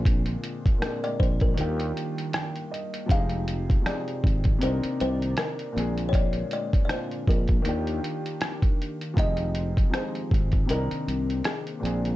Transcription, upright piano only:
0.00 0.63 A#2 medium
0.00 0.64 A#3 medium
0.00 0.64 C4 medium
0.00 0.65 D4 medium
0.00 0.66 G#4 medium
0.78 1.56 A#2 medium
0.78 1.54 A#3 medium
0.78 1.57 C4 medium
0.83 1.56 D4 medium
0.83 1.59 G#4 medium
1.54 2.83 D#3 medium
1.54 2.84 A#3 medium
1.54 2.84 D4 medium
1.59 2.85 F4 medium
1.59 2.86 G4 medium
2.34 2.69 G5 medium
2.71 3.07 D#5 medium
3.06 3.72 F3 medium
3.06 3.73 C4 medium
3.06 3.74 D#4 medium
3.11 3.75 G4 medium
3.11 3.76 G#4 medium
3.82 4.60 F3 medium
3.82 4.59 C4 medium
3.82 4.61 D#4 medium
3.87 4.62 G4 medium
3.87 4.63 G#4 medium
4.59 5.57 C3 medium
4.59 5.57 C4 medium
4.59 5.58 D4 medium
4.64 5.59 D#4 medium
4.64 5.60 A#4 medium
5.72 6.70 A#2 medium
5.72 6.71 A#3 medium
5.72 6.72 C4 medium
5.78 6.73 D4 medium
5.78 6.74 G#4 medium
6.86 7.64 A#2 medium
6.86 7.62 A#3 medium
6.86 7.65 C4 medium
6.91 7.64 D4 medium
6.91 7.66 F4 medium
7.62 8.91 D#3 medium
7.62 8.91 A#3 medium
7.62 8.92 D4 medium
7.67 8.93 F4 medium
7.67 8.94 G4 medium
9.14 9.80 F3 medium
9.14 9.81 C4 medium
9.14 9.81 D#4 medium
9.19 9.82 G4 medium
9.19 9.83 G#4 medium
9.90 10.67 F3 medium
9.90 10.66 C4 medium
9.90 10.69 D#4 medium
9.95 10.70 G4 medium
9.95 10.71 G#4 medium
10.66 11.64 C3 medium
10.66 11.65 C4 medium
10.66 11.65 D4 medium
10.71 11.66 D#4 medium
10.71 11.67 A#4 medium
11.80 12.15 A#2 medium
11.80 12.15 A#3 medium
11.80 12.15 C4 medium
11.85 12.15 D4 medium
11.85 12.15 G#4 medium

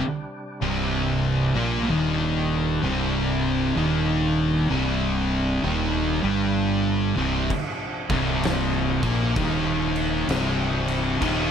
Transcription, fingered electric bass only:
0.62 1.52 C1 loud
1.55 1.87 A#1 loud
1.90 2.79 D#1 loud
2.83 3.72 C1 loud
3.77 4.66 D#1 loud
4.70 5.59 C1 loud
5.64 6.19 D#1 loud
6.24 7.13 G1 loud
7.17 7.48 C1 loud
8.10 8.98 C1 medium
9.03 9.34 A#1 loud
9.36 10.25 D#1 loud
10.28 11.17 C1 loud
11.21 11.50 D#1 loud

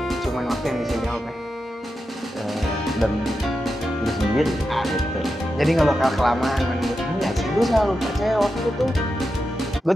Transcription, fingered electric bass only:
0.00 0.19 C2 medium
0.25 0.46 A1 medium
0.51 0.63 G1 medium
0.65 0.99 A1 medium
2.63 2.84 D#2 loud
2.88 3.00 D2 medium
3.01 3.36 C2 medium
3.41 3.63 A#1 loud
3.67 3.79 G#1 medium
3.82 4.15 D#2 loud
4.21 4.42 D#2 loud
4.47 4.59 C2 loud
4.60 4.94 D2 medium
4.99 5.33 D#2 medium
5.41 5.74 E2 medium
5.79 6.00 F2 loud
6.05 6.17 G2 medium
6.18 6.52 D#2 medium
6.57 6.79 F2 medium
6.84 6.96 A#1 medium
6.98 7.32 A1 medium
7.37 7.58 A#1 loud
7.63 7.75 D2 medium
7.76 8.10 C2 medium
8.15 8.37 A#1 medium
8.41 8.54 G#1 medium
8.55 8.89 D2 medium
8.95 9.16 D#2 loud
9.20 9.33 C2 medium
9.35 9.68 A#1 loud
9.74 9.81 D2 loud

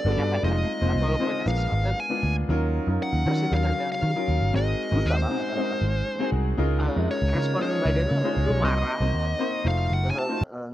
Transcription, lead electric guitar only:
0.00 0.44 D5 medium
0.44 1.47 D#5 medium
1.48 2.00 F5 medium
2.00 2.34 G#5 loud
3.03 3.54 F#5 loud
3.54 3.88 F5 loud
3.92 4.55 F5 loud
4.56 5.07 D#5 medium
5.07 6.30 C5 medium
7.11 7.61 C#5 medium
7.62 8.64 C#5 medium
8.65 9.67 D#5 loud
9.68 9.93 F5 loud
9.93 10.10 F#5 loud
10.10 10.17 G#5 medium
10.19 10.44 A5 loud

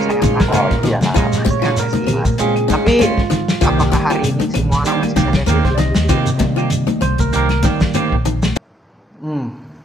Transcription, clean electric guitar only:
0.00 0.10 G#3 medium
0.10 muted clean electric guitar stroke soft
0.23 0.40 G#3 medium
0.23 0.40 C#4 medium
0.23 0.39 F4 medium
0.41 muted clean electric guitar stroke soft
0.54 0.74 G#3 medium
0.54 0.74 C#4 medium
0.54 0.75 F4 medium
0.84 muted clean electric guitar stroke soft
1.01 muted clean electric guitar stroke soft
1.15 1.35 G#3 medium
1.15 1.36 C#4 medium
1.15 1.36 F4 medium
1.47 muted clean electric guitar stroke soft
1.64 1.76 C#4 soft
1.64 1.77 F4 medium
1.78 muted clean electric guitar stroke soft
1.96 muted clean electric guitar stroke soft
2.26 muted clean electric guitar stroke soft
2.39 2.56 G#3 medium
2.39 2.55 C#4 medium
2.39 2.55 F4 medium
2.56 muted clean electric guitar stroke soft
2.70 2.87 G#3 medium
2.70 2.88 C#4 medium
2.70 2.87 F4 medium
2.88 muted clean electric guitar stroke soft
3.01 3.21 G#3 medium
3.01 3.21 C#4 medium
3.01 3.21 F4 medium
3.32 muted clean electric guitar stroke soft
3.50 muted clean electric guitar stroke soft
3.63 3.82 D#3 medium
3.63 3.83 A#3 medium
3.63 3.83 C4 medium
3.63 3.83 G4 medium
3.94 muted clean electric guitar stroke soft
4.10 4.23 A#3 soft
4.10 4.24 C4 soft
4.10 4.24 G4 soft
4.24 muted clean electric guitar stroke soft
4.42 muted clean electric guitar stroke soft
4.72 muted clean electric guitar stroke soft
4.86 5.03 D#3 medium
4.86 5.02 A#3 medium
4.86 5.03 C4 medium
4.86 5.02 G4 medium
5.03 muted clean electric guitar stroke soft
5.16 5.34 D#3 medium
5.16 5.34 A#3 medium
5.16 5.33 C4 medium
5.16 5.33 G4 medium
5.34 muted clean electric guitar stroke soft
5.49 5.68 D#3 medium
5.49 5.68 A#3 medium
5.49 5.68 C4 medium
5.49 5.69 G4 medium
5.79 muted clean electric guitar stroke soft
5.96 muted clean electric guitar stroke soft
6.09 6.29 D#3 medium
6.09 6.29 A#3 medium
6.09 6.29 C4 medium
6.09 6.29 G4 medium
6.41 muted clean electric guitar stroke soft
6.57 6.70 A#3 soft
6.57 6.70 C4 soft
6.57 6.70 G4 medium
6.71 muted clean electric guitar stroke soft
6.88 muted clean electric guitar stroke soft
7.20 muted clean electric guitar stroke soft
7.33 7.50 D#3 medium
7.33 7.49 A#3 medium
7.33 7.49 C4 medium
7.33 7.49 G4 medium
7.50 muted clean electric guitar stroke soft
7.64 7.81 D#3 medium
7.64 7.80 C4 medium
7.64 7.80 G4 medium
7.81 muted clean electric guitar stroke soft
7.94 8.15 D#3 medium
7.94 8.15 A#3 medium
7.94 8.15 C4 medium
7.94 8.15 G4 medium
8.25 muted clean electric guitar stroke soft
8.42 muted clean electric guitar stroke soft

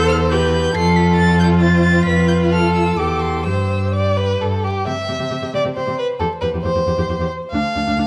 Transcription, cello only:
0.00 0.71 E2 medium
0.76 2.05 F2 medium
2.07 2.96 F2 medium
2.98 3.47 E2 medium
3.46 4.39 G2 medium
4.40 4.65 G2 medium
4.87 4.91 C3 soft
5.09 5.13 C3 soft
5.20 5.24 C3 medium
5.32 5.36 C3 soft
5.42 5.47 C3 soft
5.54 5.58 C3 medium
5.64 5.69 C3 soft
5.76 5.81 C3 soft
5.87 5.92 C3 medium
6.20 6.24 E2 medium
6.42 6.47 E2 soft
6.54 6.58 E2 medium
6.65 6.69 E2 soft
6.75 6.80 E2 soft
6.87 6.91 E2 medium
6.98 7.02 E2 soft
7.09 7.13 E2 soft
7.19 7.24 E2 medium
7.53 7.57 D2 medium
7.76 7.80 D2 medium
7.87 7.92 D2 medium
7.98 8.02 D2 medium

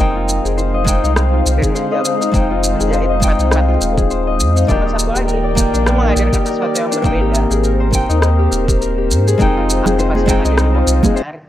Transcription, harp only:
0.00 1.03 D#4 medium
0.00 0.44 G#4 medium
0.00 1.52 A#4 medium
0.00 0.57 C5 medium
0.15 1.33 F4 medium
0.45 1.62 G#4 medium
0.57 1.75 C5 medium
0.74 1.91 D#5 medium
1.04 1.16 D#4 medium
1.16 2.21 D#4 medium
1.33 2.50 F4 medium
1.62 2.80 G#4 medium
1.75 2.92 C5 medium
1.92 3.09 D#5 loud
2.21 2.33 D#4 loud
2.51 3.68 F4 loud
2.80 3.97 G#4 medium
2.93 4.10 C5 medium
3.09 4.27 D#5 medium
3.39 3.51 D#4 medium
3.52 4.56 D#4 medium
3.68 6.20 F4 medium
3.98 5.21 G#4 medium
4.11 6.08 C5 medium
4.27 4.75 D#5 medium
4.56 4.75 D#4 loud
4.69 4.92 D4 medium
4.86 5.50 D#4 loud
5.15 6.32 G4 medium
5.28 6.45 A#4 medium
5.44 6.09 D5 medium
5.74 5.86 D4 loud
5.86 6.09 D4 medium
6.03 6.68 D#4 medium
6.33 7.21 G4 medium
6.45 7.63 A#4 medium
6.62 7.10 D5 medium
6.91 7.10 D4 loud
7.04 8.09 D#4 medium
7.21 7.56 G4 medium
7.50 8.45 G#4 medium
7.63 8.51 A#4 medium
7.80 9.78 C5 medium
8.09 8.22 D#4 loud
8.22 9.39 D#4 medium
8.39 8.68 G4 medium
8.52 8.80 A#4 medium
8.68 8.97 G4 medium
8.81 10.93 A#4 medium
8.98 9.33 G4 medium
9.27 9.86 G#4 medium
9.40 10.45 D#4 medium
9.57 10.74 F4 medium
9.86 10.15 G#4 medium
9.99 11.16 C5 medium
10.16 11.03 G#4 medium
10.45 10.57 D#4 loud
10.57 11.22 D#4 medium
10.74 11.22 F4 loud
11.04 11.22 G#4 medium
11.16 11.22 C5 medium

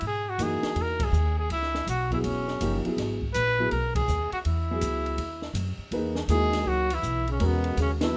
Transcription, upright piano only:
0.39 0.95 E3 medium
0.39 0.95 A#3 medium
0.39 0.95 D#4 medium
0.39 0.96 F#4 medium
2.12 2.58 F#3 medium
2.12 2.58 B3 medium
2.12 2.58 E4 medium
2.12 2.59 G#4 medium
2.61 2.82 F3 medium
2.61 2.82 A#3 medium
2.61 2.82 D#4 soft
2.61 2.83 G4 medium
2.85 3.17 F#3 medium
2.85 3.17 B3 medium
2.85 3.17 E4 medium
2.85 3.17 G#4 medium
3.58 3.70 F#3 medium
3.58 3.70 B3 medium
3.58 3.70 E4 medium
3.58 3.70 G#4 medium
4.70 5.17 F#3 medium
4.70 5.17 B3 medium
4.70 5.17 E4 medium
4.70 5.17 G#4 medium
5.92 6.14 A#3 medium
5.92 6.14 D#4 medium
5.92 6.14 G#4 medium
5.92 6.14 B4 medium
6.29 6.85 A#3 medium
6.29 6.86 D#4 medium
6.29 6.85 E4 medium
6.29 6.86 F#4 medium
7.40 7.96 G#3 medium
7.40 7.96 C#4 soft
7.40 7.96 F#4 medium
7.40 7.96 A#4 medium
8.02 8.16 F#3 medium
8.02 8.16 B3 medium
8.02 8.16 E4 medium
8.02 8.16 B4 medium

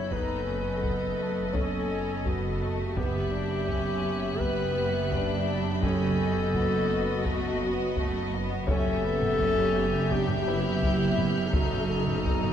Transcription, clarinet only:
0.00 0.13 C#5 medium
0.12 1.56 B4 medium
1.55 2.24 A4 medium
2.25 2.99 F#4 medium
2.98 4.41 G4 medium
4.40 5.55 B4 medium
5.83 7.27 A4 loud
7.25 7.97 F#4 medium
8.69 10.13 A4 loud
10.11 11.55 G4 medium
11.54 12.53 F#4 medium

